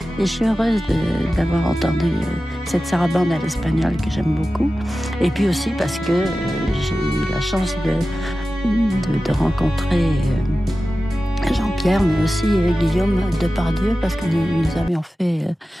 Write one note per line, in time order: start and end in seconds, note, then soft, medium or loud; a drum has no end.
0.00 0.84 E1 medium
0.00 1.29 B2 medium
0.00 0.90 E3 medium
0.00 0.43 B3 medium
0.00 cross-stick medium
0.00 closed hi-hat medium
0.43 closed hi-hat soft
0.47 1.29 D4 medium
0.88 1.30 B1 medium
0.88 1.32 E3 soft
0.88 kick medium
0.88 closed hi-hat soft
1.28 1.38 F#4 medium
1.32 3.51 C#2 medium
1.32 1.77 C#3 medium
1.32 2.04 E4 loud
1.32 kick medium
1.32 closed hi-hat medium
1.77 2.20 C#3 soft
1.77 closed hi-hat soft
2.02 2.23 D4 medium
2.21 2.66 C#3 medium
2.21 2.69 B3 medium
2.21 closed hi-hat soft
2.66 3.54 C#3 medium
2.66 3.35 C#4 medium
2.66 cross-stick loud
2.66 closed hi-hat medium
3.10 closed hi-hat soft
3.34 3.58 B3 medium
3.55 3.97 B1 medium
3.55 4.43 C#3 soft
3.55 4.00 A3 medium
3.55 closed hi-hat soft
3.99 6.19 C#2 medium
3.99 6.64 G#2 medium
3.99 kick loud
3.99 closed hi-hat medium
4.03 4.93 G#3 medium
4.43 4.87 C#3 soft
4.43 closed hi-hat soft
4.89 5.33 C#3 medium
4.89 5.34 B3 medium
4.89 closed hi-hat soft
5.35 6.22 C#3 soft
5.35 5.83 C#4 medium
5.35 snare soft
5.79 6.71 E4 loud
5.79 snare medium
6.02 snare medium
6.22 6.65 E1 medium
6.22 6.67 C#3 soft
6.22 snare medium
6.47 snare medium
6.67 8.86 F#1 medium
6.67 7.10 F#3 medium
6.67 7.61 F#4 loud
6.67 kick loud
6.67 crash medium
7.12 7.56 F#3 soft
7.12 closed hi-hat soft
7.56 8.00 F#3 medium
7.56 8.03 D4 medium
7.56 closed hi-hat soft
8.01 8.88 F#3 medium
8.01 8.93 C#4 medium
8.01 snare loud
8.01 closed hi-hat medium
8.45 closed hi-hat soft
8.89 9.34 E1 medium
8.89 9.77 F#3 soft
8.89 9.30 B3 medium
8.89 closed hi-hat soft
9.28 9.37 D4 medium
9.34 11.51 F#1 medium
9.34 11.95 C#3 medium
9.34 10.23 C#4 loud
9.34 kick loud
9.34 closed hi-hat medium
9.78 10.22 F#3 soft
9.78 closed hi-hat medium
10.23 10.66 F#3 medium
10.23 10.68 G#3 medium
10.23 closed hi-hat soft
10.67 11.54 F#3 medium
10.67 11.12 A3 medium
10.67 snare loud
10.67 closed hi-hat medium
11.10 12.00 C#4 loud
11.10 closed hi-hat soft
11.55 11.97 F#1 medium
11.55 11.98 F#3 medium
11.55 kick medium
11.55 closed hi-hat medium
11.98 14.16 G#1 medium
11.98 12.42 G#3 medium
11.98 12.69 E4 loud
11.98 kick loud
11.98 closed hi-hat medium
12.43 12.87 G#3 medium
12.43 closed hi-hat medium
12.68 12.91 D4 medium
12.87 13.32 G#3 medium
12.87 13.33 B3 medium
12.87 closed hi-hat soft
13.32 14.20 G#3 medium
13.32 14.03 B3 medium
13.32 snare loud
13.32 closed hi-hat medium
13.76 closed hi-hat soft
14.01 14.26 D4 medium
14.20 14.62 F#1 medium
14.20 14.88 G#3 soft
14.20 closed hi-hat medium
14.24 14.69 C#4 medium
14.65 14.88 G#1 medium
14.65 14.88 D3 medium
14.65 14.88 B3 medium
14.65 kick loud
14.65 closed hi-hat medium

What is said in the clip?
je suis heureuse d'avoir entendu euh, cette sarabande à l'espagnol que j'aime beaucoup. Et puis aussi parce que euh, j'ai eu la chance de, de, rencontrer euh, Jean-Pierre, mais aussi Guillaume Depardieu, parce que nous, avions fait,